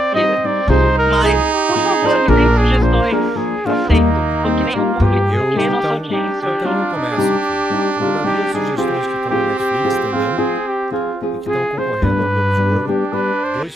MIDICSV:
0, 0, Header, 1, 5, 480
1, 0, Start_track
1, 0, Key_signature, -3, "major"
1, 0, Tempo, 536673
1, 609, Time_signature, 3, 2, 24, 8
1, 3485, Tempo, 549451
1, 4929, Key_signature, -3, "minor"
1, 5885, Tempo, 534759
1, 9245, Tempo, 545951
1, 12094, End_track
2, 0, Start_track
2, 0, Title_t, "Trumpet"
2, 0, Program_c, 0, 56
2, 0, Note_on_c, 0, 74, 94
2, 127, Note_off_c, 0, 74, 0
2, 132, Note_on_c, 0, 75, 99
2, 407, Note_on_c, 0, 74, 84
2, 421, Note_off_c, 0, 75, 0
2, 621, Note_on_c, 0, 72, 99
2, 635, Note_off_c, 0, 74, 0
2, 874, Note_off_c, 0, 72, 0
2, 880, Note_on_c, 0, 70, 104
2, 1081, Note_off_c, 0, 70, 0
2, 1105, Note_on_c, 0, 68, 91
2, 1344, Note_off_c, 0, 68, 0
2, 1370, Note_on_c, 0, 67, 74
2, 1563, Note_off_c, 0, 67, 0
2, 1583, Note_on_c, 0, 68, 93
2, 1843, Note_on_c, 0, 72, 106
2, 1856, Note_off_c, 0, 68, 0
2, 2046, Note_on_c, 0, 70, 111
2, 2060, Note_off_c, 0, 72, 0
2, 2301, Note_on_c, 0, 68, 98
2, 2315, Note_off_c, 0, 70, 0
2, 2527, Note_on_c, 0, 72, 87
2, 2541, Note_off_c, 0, 68, 0
2, 2792, Note_on_c, 0, 70, 70
2, 2805, Note_off_c, 0, 72, 0
2, 3011, Note_on_c, 0, 68, 77
2, 3024, Note_off_c, 0, 70, 0
2, 3270, Note_on_c, 0, 65, 87
2, 3283, Note_off_c, 0, 68, 0
2, 3480, Note_off_c, 0, 65, 0
2, 3485, Note_on_c, 0, 63, 78
2, 4186, Note_off_c, 0, 63, 0
2, 4245, Note_on_c, 0, 65, 77
2, 4471, Note_on_c, 0, 67, 91
2, 4484, Note_off_c, 0, 65, 0
2, 4739, Note_on_c, 0, 68, 89
2, 4752, Note_off_c, 0, 67, 0
2, 4953, Note_on_c, 0, 67, 100
2, 4966, Note_off_c, 0, 68, 0
2, 5293, Note_off_c, 0, 67, 0
2, 5433, Note_on_c, 0, 67, 82
2, 5665, Note_off_c, 0, 67, 0
2, 5688, Note_on_c, 0, 67, 82
2, 5897, Note_on_c, 0, 65, 86
2, 5911, Note_off_c, 0, 67, 0
2, 6154, Note_on_c, 0, 63, 72
2, 6167, Note_off_c, 0, 65, 0
2, 6299, Note_off_c, 0, 63, 0
2, 6304, Note_on_c, 0, 68, 82
2, 6365, Note_on_c, 0, 67, 86
2, 6378, Note_off_c, 0, 68, 0
2, 7103, Note_off_c, 0, 67, 0
2, 7108, Note_on_c, 0, 65, 75
2, 7324, Note_on_c, 0, 67, 99
2, 7338, Note_off_c, 0, 65, 0
2, 7580, Note_off_c, 0, 67, 0
2, 7586, Note_on_c, 0, 68, 84
2, 7785, Note_off_c, 0, 68, 0
2, 7794, Note_on_c, 0, 67, 82
2, 8241, Note_off_c, 0, 67, 0
2, 8269, Note_on_c, 0, 67, 90
2, 8516, Note_off_c, 0, 67, 0
2, 8529, Note_on_c, 0, 67, 91
2, 9015, Note_on_c, 0, 65, 76
2, 9029, Note_off_c, 0, 67, 0
2, 9239, Note_on_c, 0, 68, 84
2, 9252, Note_off_c, 0, 65, 0
2, 9497, Note_on_c, 0, 67, 90
2, 9510, Note_off_c, 0, 68, 0
2, 9711, Note_off_c, 0, 67, 0
2, 9716, Note_on_c, 0, 65, 65
2, 9961, Note_off_c, 0, 65, 0
2, 10210, Note_on_c, 0, 68, 96
2, 10470, Note_on_c, 0, 72, 79
2, 10484, Note_off_c, 0, 68, 0
2, 10691, Note_on_c, 0, 71, 106
2, 10704, Note_off_c, 0, 72, 0
2, 11433, Note_off_c, 0, 71, 0
2, 11437, Note_on_c, 0, 67, 80
2, 11657, Note_on_c, 0, 71, 106
2, 11670, Note_off_c, 0, 67, 0
2, 11926, Note_on_c, 0, 72, 84
2, 11939, Note_off_c, 0, 71, 0
2, 12094, Note_off_c, 0, 72, 0
2, 12094, End_track
3, 0, Start_track
3, 0, Title_t, "Nylon-string guitar"
3, 0, Program_c, 1, 24
3, 127, Note_on_c, 1, 55, 44
3, 135, Note_on_c, 1, 60, 48
3, 141, Note_on_c, 1, 63, 66
3, 144, Note_on_c, 1, 67, 64
3, 285, Note_off_c, 1, 55, 0
3, 289, Note_off_c, 1, 60, 0
3, 292, Note_off_c, 1, 63, 0
3, 293, Note_off_c, 1, 67, 0
3, 390, Note_on_c, 1, 55, 52
3, 395, Note_on_c, 1, 60, 57
3, 398, Note_on_c, 1, 63, 56
3, 404, Note_on_c, 1, 67, 62
3, 521, Note_off_c, 1, 55, 0
3, 524, Note_off_c, 1, 60, 0
3, 525, Note_off_c, 1, 63, 0
3, 529, Note_off_c, 1, 67, 0
3, 612, Note_on_c, 1, 48, 75
3, 614, Note_on_c, 1, 53, 72
3, 618, Note_on_c, 1, 60, 84
3, 620, Note_on_c, 1, 65, 84
3, 622, Note_on_c, 1, 68, 81
3, 769, Note_off_c, 1, 48, 0
3, 770, Note_off_c, 1, 53, 0
3, 772, Note_off_c, 1, 60, 0
3, 773, Note_off_c, 1, 65, 0
3, 774, Note_off_c, 1, 68, 0
3, 1095, Note_on_c, 1, 53, 55
3, 1098, Note_on_c, 1, 60, 64
3, 1104, Note_on_c, 1, 65, 58
3, 1108, Note_on_c, 1, 68, 66
3, 1252, Note_off_c, 1, 53, 0
3, 1253, Note_off_c, 1, 60, 0
3, 1256, Note_off_c, 1, 65, 0
3, 1259, Note_off_c, 1, 68, 0
3, 1565, Note_on_c, 1, 53, 47
3, 1572, Note_on_c, 1, 65, 62
3, 1573, Note_on_c, 1, 60, 62
3, 1580, Note_on_c, 1, 68, 70
3, 1723, Note_off_c, 1, 53, 0
3, 1726, Note_off_c, 1, 65, 0
3, 1727, Note_off_c, 1, 60, 0
3, 1730, Note_off_c, 1, 68, 0
3, 1820, Note_on_c, 1, 53, 59
3, 1826, Note_on_c, 1, 60, 65
3, 1829, Note_on_c, 1, 65, 57
3, 1837, Note_on_c, 1, 68, 67
3, 1952, Note_off_c, 1, 53, 0
3, 1956, Note_off_c, 1, 60, 0
3, 1957, Note_off_c, 1, 65, 0
3, 1961, Note_off_c, 1, 68, 0
3, 2036, Note_on_c, 1, 46, 75
3, 2040, Note_on_c, 1, 50, 94
3, 2041, Note_on_c, 1, 53, 82
3, 2045, Note_on_c, 1, 58, 91
3, 2047, Note_on_c, 1, 62, 88
3, 2047, Note_on_c, 1, 68, 84
3, 2194, Note_off_c, 1, 46, 0
3, 2196, Note_off_c, 1, 50, 0
3, 2197, Note_off_c, 1, 53, 0
3, 2199, Note_off_c, 1, 58, 0
3, 2200, Note_off_c, 1, 62, 0
3, 2200, Note_off_c, 1, 68, 0
3, 2504, Note_on_c, 1, 53, 65
3, 2513, Note_on_c, 1, 58, 52
3, 2514, Note_on_c, 1, 62, 63
3, 2521, Note_on_c, 1, 68, 60
3, 2671, Note_off_c, 1, 53, 0
3, 2675, Note_off_c, 1, 58, 0
3, 2676, Note_off_c, 1, 62, 0
3, 2679, Note_off_c, 1, 68, 0
3, 2779, Note_on_c, 1, 53, 57
3, 2784, Note_on_c, 1, 58, 52
3, 2789, Note_on_c, 1, 62, 60
3, 2792, Note_on_c, 1, 68, 66
3, 2913, Note_off_c, 1, 53, 0
3, 2915, Note_off_c, 1, 58, 0
3, 2917, Note_off_c, 1, 62, 0
3, 2919, Note_off_c, 1, 68, 0
3, 2998, Note_on_c, 1, 53, 58
3, 3005, Note_on_c, 1, 58, 46
3, 3009, Note_on_c, 1, 62, 53
3, 3017, Note_on_c, 1, 68, 59
3, 3158, Note_off_c, 1, 53, 0
3, 3161, Note_off_c, 1, 58, 0
3, 3163, Note_off_c, 1, 62, 0
3, 3167, Note_off_c, 1, 68, 0
3, 3265, Note_on_c, 1, 53, 53
3, 3272, Note_on_c, 1, 58, 54
3, 3274, Note_on_c, 1, 62, 60
3, 3281, Note_on_c, 1, 68, 52
3, 3397, Note_off_c, 1, 53, 0
3, 3400, Note_off_c, 1, 58, 0
3, 3401, Note_off_c, 1, 62, 0
3, 3404, Note_off_c, 1, 68, 0
3, 3484, Note_on_c, 1, 51, 73
3, 3488, Note_on_c, 1, 58, 80
3, 3489, Note_on_c, 1, 55, 70
3, 3491, Note_on_c, 1, 63, 72
3, 3494, Note_on_c, 1, 67, 77
3, 3640, Note_off_c, 1, 51, 0
3, 3642, Note_off_c, 1, 55, 0
3, 3642, Note_off_c, 1, 58, 0
3, 3643, Note_off_c, 1, 63, 0
3, 3644, Note_off_c, 1, 67, 0
3, 3967, Note_on_c, 1, 55, 49
3, 3972, Note_on_c, 1, 58, 52
3, 3976, Note_on_c, 1, 63, 51
3, 3979, Note_on_c, 1, 67, 60
3, 4120, Note_off_c, 1, 55, 0
3, 4122, Note_off_c, 1, 58, 0
3, 4124, Note_off_c, 1, 63, 0
3, 4126, Note_off_c, 1, 67, 0
3, 4230, Note_on_c, 1, 55, 53
3, 4237, Note_on_c, 1, 58, 62
3, 4238, Note_on_c, 1, 63, 56
3, 4243, Note_on_c, 1, 67, 62
3, 4358, Note_off_c, 1, 55, 0
3, 4361, Note_off_c, 1, 58, 0
3, 4362, Note_off_c, 1, 63, 0
3, 4364, Note_off_c, 1, 67, 0
3, 4440, Note_on_c, 1, 53, 57
3, 4449, Note_on_c, 1, 59, 56
3, 4455, Note_on_c, 1, 65, 71
3, 4456, Note_on_c, 1, 67, 65
3, 4602, Note_off_c, 1, 53, 0
3, 4607, Note_off_c, 1, 59, 0
3, 4609, Note_off_c, 1, 65, 0
3, 4610, Note_off_c, 1, 67, 0
3, 4935, Note_on_c, 1, 48, 66
3, 4937, Note_on_c, 1, 55, 61
3, 4939, Note_on_c, 1, 60, 60
3, 4943, Note_on_c, 1, 63, 59
3, 4945, Note_on_c, 1, 67, 70
3, 5089, Note_off_c, 1, 48, 0
3, 5091, Note_off_c, 1, 55, 0
3, 5092, Note_off_c, 1, 60, 0
3, 5094, Note_off_c, 1, 63, 0
3, 5095, Note_off_c, 1, 67, 0
3, 5406, Note_on_c, 1, 55, 43
3, 5412, Note_on_c, 1, 60, 44
3, 5416, Note_on_c, 1, 63, 57
3, 5421, Note_on_c, 1, 67, 48
3, 5565, Note_off_c, 1, 55, 0
3, 5568, Note_off_c, 1, 60, 0
3, 5570, Note_off_c, 1, 63, 0
3, 5572, Note_off_c, 1, 67, 0
3, 5885, Note_on_c, 1, 55, 46
3, 5889, Note_on_c, 1, 60, 48
3, 5893, Note_on_c, 1, 63, 55
3, 5897, Note_on_c, 1, 67, 61
3, 6042, Note_off_c, 1, 55, 0
3, 6044, Note_off_c, 1, 60, 0
3, 6046, Note_off_c, 1, 63, 0
3, 6048, Note_off_c, 1, 67, 0
3, 6360, Note_on_c, 1, 55, 64
3, 6361, Note_on_c, 1, 48, 61
3, 6364, Note_on_c, 1, 60, 74
3, 6364, Note_on_c, 1, 63, 73
3, 6369, Note_on_c, 1, 67, 73
3, 6518, Note_off_c, 1, 48, 0
3, 6518, Note_off_c, 1, 55, 0
3, 6519, Note_off_c, 1, 63, 0
3, 6520, Note_off_c, 1, 60, 0
3, 6522, Note_off_c, 1, 67, 0
3, 6832, Note_on_c, 1, 55, 51
3, 6838, Note_on_c, 1, 60, 52
3, 6847, Note_on_c, 1, 63, 50
3, 6849, Note_on_c, 1, 67, 57
3, 6993, Note_off_c, 1, 55, 0
3, 6996, Note_off_c, 1, 60, 0
3, 7001, Note_off_c, 1, 63, 0
3, 7002, Note_off_c, 1, 67, 0
3, 7100, Note_on_c, 1, 55, 46
3, 7102, Note_on_c, 1, 60, 54
3, 7108, Note_on_c, 1, 63, 57
3, 7116, Note_on_c, 1, 67, 56
3, 7231, Note_off_c, 1, 55, 0
3, 7232, Note_off_c, 1, 60, 0
3, 7235, Note_off_c, 1, 63, 0
3, 7239, Note_off_c, 1, 67, 0
3, 7314, Note_on_c, 1, 55, 55
3, 7316, Note_on_c, 1, 60, 50
3, 7324, Note_on_c, 1, 63, 54
3, 7329, Note_on_c, 1, 67, 62
3, 7474, Note_off_c, 1, 55, 0
3, 7475, Note_off_c, 1, 60, 0
3, 7479, Note_off_c, 1, 63, 0
3, 7481, Note_off_c, 1, 67, 0
3, 7583, Note_on_c, 1, 55, 52
3, 7592, Note_on_c, 1, 60, 50
3, 7593, Note_on_c, 1, 63, 59
3, 7598, Note_on_c, 1, 67, 54
3, 7712, Note_off_c, 1, 55, 0
3, 7716, Note_off_c, 1, 60, 0
3, 7717, Note_off_c, 1, 63, 0
3, 7719, Note_off_c, 1, 67, 0
3, 7794, Note_on_c, 1, 53, 74
3, 7797, Note_on_c, 1, 60, 60
3, 7802, Note_on_c, 1, 65, 85
3, 7808, Note_on_c, 1, 68, 81
3, 7953, Note_off_c, 1, 53, 0
3, 7954, Note_off_c, 1, 60, 0
3, 7956, Note_off_c, 1, 65, 0
3, 7959, Note_off_c, 1, 68, 0
3, 8273, Note_on_c, 1, 53, 57
3, 8283, Note_on_c, 1, 60, 51
3, 8287, Note_on_c, 1, 65, 66
3, 8287, Note_on_c, 1, 68, 59
3, 8432, Note_off_c, 1, 53, 0
3, 8437, Note_off_c, 1, 60, 0
3, 8439, Note_off_c, 1, 65, 0
3, 8439, Note_off_c, 1, 68, 0
3, 8749, Note_on_c, 1, 53, 46
3, 8756, Note_on_c, 1, 60, 61
3, 8760, Note_on_c, 1, 65, 61
3, 8766, Note_on_c, 1, 68, 57
3, 8912, Note_off_c, 1, 53, 0
3, 8916, Note_off_c, 1, 60, 0
3, 8918, Note_off_c, 1, 65, 0
3, 8920, Note_off_c, 1, 68, 0
3, 9018, Note_on_c, 1, 53, 54
3, 9024, Note_on_c, 1, 60, 56
3, 9028, Note_on_c, 1, 65, 61
3, 9035, Note_on_c, 1, 68, 65
3, 9152, Note_off_c, 1, 53, 0
3, 9155, Note_off_c, 1, 60, 0
3, 9157, Note_off_c, 1, 65, 0
3, 9161, Note_off_c, 1, 68, 0
3, 9235, Note_on_c, 1, 53, 69
3, 9237, Note_on_c, 1, 60, 70
3, 9239, Note_on_c, 1, 65, 77
3, 9245, Note_on_c, 1, 68, 74
3, 9395, Note_off_c, 1, 53, 0
3, 9396, Note_off_c, 1, 60, 0
3, 9397, Note_off_c, 1, 65, 0
3, 9400, Note_off_c, 1, 68, 0
3, 9706, Note_on_c, 1, 53, 43
3, 9708, Note_on_c, 1, 60, 49
3, 9713, Note_on_c, 1, 65, 43
3, 9718, Note_on_c, 1, 68, 53
3, 9869, Note_off_c, 1, 53, 0
3, 9870, Note_off_c, 1, 60, 0
3, 9873, Note_off_c, 1, 65, 0
3, 9875, Note_off_c, 1, 68, 0
3, 9973, Note_on_c, 1, 53, 45
3, 9975, Note_on_c, 1, 60, 46
3, 9982, Note_on_c, 1, 65, 57
3, 9986, Note_on_c, 1, 68, 56
3, 10108, Note_off_c, 1, 53, 0
3, 10109, Note_off_c, 1, 60, 0
3, 10113, Note_off_c, 1, 65, 0
3, 10115, Note_off_c, 1, 68, 0
3, 10188, Note_on_c, 1, 53, 49
3, 10189, Note_on_c, 1, 60, 52
3, 10195, Note_on_c, 1, 65, 51
3, 10198, Note_on_c, 1, 68, 45
3, 10354, Note_off_c, 1, 53, 0
3, 10355, Note_off_c, 1, 60, 0
3, 10358, Note_off_c, 1, 65, 0
3, 10359, Note_off_c, 1, 68, 0
3, 10460, Note_on_c, 1, 53, 38
3, 10464, Note_on_c, 1, 60, 46
3, 10469, Note_on_c, 1, 65, 54
3, 10472, Note_on_c, 1, 68, 51
3, 10596, Note_off_c, 1, 53, 0
3, 10598, Note_off_c, 1, 60, 0
3, 10600, Note_off_c, 1, 65, 0
3, 10602, Note_off_c, 1, 68, 0
3, 10682, Note_on_c, 1, 43, 56
3, 10682, Note_on_c, 1, 55, 55
3, 10684, Note_on_c, 1, 50, 64
3, 10684, Note_on_c, 1, 59, 59
3, 10687, Note_on_c, 1, 62, 67
3, 10690, Note_on_c, 1, 67, 59
3, 10844, Note_off_c, 1, 43, 0
3, 10844, Note_off_c, 1, 55, 0
3, 10845, Note_off_c, 1, 50, 0
3, 10845, Note_off_c, 1, 59, 0
3, 10846, Note_off_c, 1, 62, 0
3, 10848, Note_off_c, 1, 67, 0
3, 11164, Note_on_c, 1, 55, 47
3, 11172, Note_on_c, 1, 59, 54
3, 11178, Note_on_c, 1, 62, 48
3, 11178, Note_on_c, 1, 67, 51
3, 11324, Note_off_c, 1, 55, 0
3, 11328, Note_off_c, 1, 59, 0
3, 11331, Note_off_c, 1, 62, 0
3, 11331, Note_off_c, 1, 67, 0
3, 11428, Note_on_c, 1, 55, 46
3, 11436, Note_on_c, 1, 59, 50
3, 11439, Note_on_c, 1, 62, 47
3, 11443, Note_on_c, 1, 67, 52
3, 11559, Note_off_c, 1, 55, 0
3, 11563, Note_off_c, 1, 59, 0
3, 11565, Note_off_c, 1, 62, 0
3, 11567, Note_off_c, 1, 67, 0
3, 11652, Note_on_c, 1, 55, 48
3, 11656, Note_on_c, 1, 59, 55
3, 11659, Note_on_c, 1, 62, 55
3, 11661, Note_on_c, 1, 67, 55
3, 11806, Note_off_c, 1, 55, 0
3, 11808, Note_off_c, 1, 59, 0
3, 11809, Note_off_c, 1, 62, 0
3, 11811, Note_off_c, 1, 67, 0
3, 12094, End_track
4, 0, Start_track
4, 0, Title_t, "Trumpet"
4, 0, Program_c, 2, 56
4, 0, Note_on_c, 2, 60, 85
4, 614, Note_on_c, 2, 63, 127
4, 627, Note_off_c, 2, 60, 0
4, 2040, Note_on_c, 2, 62, 104
4, 2054, Note_off_c, 2, 63, 0
4, 2518, Note_on_c, 2, 58, 85
4, 2531, Note_off_c, 2, 62, 0
4, 3267, Note_off_c, 2, 58, 0
4, 3429, Note_on_c, 2, 60, 75
4, 3476, Note_on_c, 2, 58, 93
4, 3489, Note_off_c, 2, 60, 0
4, 3960, Note_on_c, 2, 60, 114
4, 3973, Note_off_c, 2, 58, 0
4, 4221, Note_on_c, 2, 58, 91
4, 4234, Note_off_c, 2, 60, 0
4, 4710, Note_off_c, 2, 58, 0
4, 4942, Note_on_c, 2, 62, 106
4, 7797, Note_on_c, 2, 60, 103
4, 7811, Note_off_c, 2, 62, 0
4, 10467, Note_off_c, 2, 60, 0
4, 10697, Note_on_c, 2, 62, 92
4, 12094, Note_off_c, 2, 62, 0
4, 12094, End_track
5, 0, Start_track
5, 0, Title_t, "Upright bass"
5, 0, Program_c, 3, 32
5, 605, Note_on_c, 3, 36, 100
5, 1231, Note_off_c, 3, 36, 0
5, 2041, Note_on_c, 3, 34, 120
5, 2665, Note_off_c, 3, 34, 0
5, 3483, Note_on_c, 3, 39, 96
5, 4106, Note_off_c, 3, 39, 0
5, 4448, Note_on_c, 3, 43, 105
5, 4762, Note_off_c, 3, 43, 0
5, 10683, Note_on_c, 3, 43, 87
5, 11309, Note_off_c, 3, 43, 0
5, 12094, End_track
0, 0, End_of_file